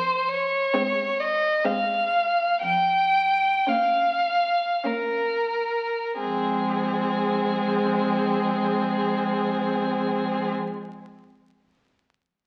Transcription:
Already playing: F2 C5
0.29 C#5
0.74 G#3 C4
1.19 D#5
1.64 G#3 C4 F5
2.61 F2 G5
3.67 A#3 C#4 F5
4.84 A#3 C#4 A#4
6.19 F2 G#3 C4 G#4

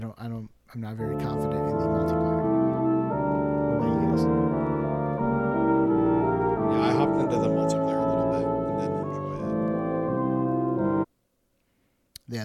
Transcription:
1.00 D2 F3 A3 A4
1.37 D4
1.71 E2 A3 F4
2.07 F4
2.41 C2 E4 G4
2.77 A4
3.10 D2 G3 D4 A#4
3.80 E2 G3 A#3 D5
4.14 D3 C5
4.49 D2 E3 D5
4.83 F3
5.18 C#2 G3 A#3 A#4
5.54 E4
5.88 A#1 G3 A4 A#4
6.22 A#3 G4 A#4
6.57 G1 A3 E4 G4 A4
6.93 G3 A#4
7.27 A1 E3 C#4 A4
7.97 A#1 E4
8.33 A4
8.68 G1
9.03 C#5
9.38 A1 F3 A3 C5 D5
9.73 C4
10.08 C2 F3 C5
10.44 F4
10.78 G1 G3 E4 A#4 C5

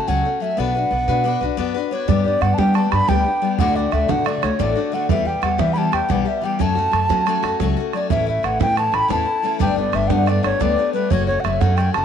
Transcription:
0.07 C#2 F#3 A3 C#4 F#4 F#5
0.23 A3 C#4 F#4
0.40 F#3 A3 C#4 F#4 E5
0.57 B1 B3 D4 F#4 B4 F#5
0.74 D4 F#4 B4
0.91 B1 B3 D4 F#4 B4
1.08 B2 B3 D4 F#4 B4
1.24 B3 D4 F#4 B4
1.41 B1 D4 F#4 B4
1.57 F#2 B3 D4 F#4 B4
1.74 D4 F#4 B4
1.91 B3 D4 F#4 B4 C#5
2.08 G2 G3 B3 D4 G4 D5, bodhran
2.17 bodhran
2.24 B3 D4 G4 D5, bodhran
2.41 G2 G3 B3 D4 G4 F#5, bodhran
2.54 G4 A5
2.58 G3 B3 D4 G5, bodhran
2.74 G3 B3 D4 G4 A5, bodhran
2.91 G2 B3 D4 G4 B5, bodhran
3.08 D2 G3 B3 D4 G4 G5, bodhran
3.24 B3 D4 G4
3.42 G3 B3 D4 G4
3.58 D2 A2 D3 A3 D4 F#4 F#5, bodhran
3.67 bodhran
3.75 D3 A3 D4 F#4 D5, bodhran
3.91 D2 D3 A3 D4 F#4 E5, bodhran
4.08 D2 A2 D3 A3 D4 F#4 F#5, bodhran
4.25 D3 A3 D4 F#4 D5, bodhran
4.42 D2 D3 A3 D4 F#4 C#5, bodhran
4.59 A1 D2 A2 D3 A3 D4 F#4 D5, bodhran
4.75 D3 A3 D4 F#4
4.92 D3 A3 D4 F#4 F#5
5.09 E2 E3 G3 B3 G4 E5, bodhran
5.18 bodhran
5.25 G3 B3 G4 G5, bodhran
5.42 E2 E3 G3 B3 G4 F#5, bodhran
5.58 E3 G3 B3 G4 E5, bodhran
5.73 E3 G3 B3 B5
5.78 G4 A5
5.92 E2 G3 B3 G4 G5, bodhran
6.09 B1 E3 G3 B3 G4 F#5, bodhran
6.25 G3 B3 G4 E5
6.42 E3 G3 B3 G4 G5
6.59 F#2 F#3 A3 C#4 F#4 A5, bodhran
6.68 bodhran
6.75 A3 C#4 F#4, bodhran
6.91 F#2 F#3 A3 C#4 F#4, bodhran
7.09 F#3 A3 C#4 F#4, bodhran
7.26 F#3 A3 C#4 F#4, bodhran
7.43 F#2 A3 C#4 F#4, bodhran
7.60 C#2 F#3 A3 C#4 F#4, bodhran
7.77 A3 C#4 F#4
7.93 F#3 A3 C#4 F#4 D5, bodhran
8.10 A1 A2 E3 A3 C#4 E4 E5, bodhran
8.19 bodhran
8.26 A3 C#4 E4 E5, bodhran
8.43 A1 E3 A3 C#4 E4 F#5, bodhran
8.60 A2 E3 A3 C#4 E4 G5, bodhran
8.76 E3 A3 C#4 E4 A5, bodhran
8.92 A1 A3 C#4 E4 B5, bodhran
9.08 E2 A2 E3 A3 C#4 E4 A5, bodhran
9.25 A3 C#4 E4
9.42 E3 A3 C#4 E4
9.59 G1 G2 D3 G3 A3 B3 D4 G5, bodhran
9.69 bodhran
9.76 G3 A3 B3 D4 D5, bodhran
9.92 G1 G3 A3 B3 D4 E5, bodhran
10.08 G2 D3 G3 A3 B3 D4 G5, bodhran
10.12 F#5
10.26 G3 A3 B3 D4 D5, bodhran
10.43 G1 G3 A3 B3 D4 C#5, bodhran
10.60 D2 G2 D3 G3 A3 B3 D4 D5, bodhran
10.76 G3 A3 B3 D4
10.93 G3 A3 B3 D4 B4
11.10 F#1 F#3 A3 C#4 F#4 C#5, bodhran
11.27 A3 C#4 F#4 C#5, bodhran
11.40 F#3 F#5
11.44 F#1 A3 C#4 F#4 E5, bodhran
11.61 F#2 F#3 A3 C#4 F#4 F#5, bodhran
11.76 F#3 A3 C#4 F#4 G5, bodhran
11.94 F#1 A3 C#4 F#4 A5, bodhran

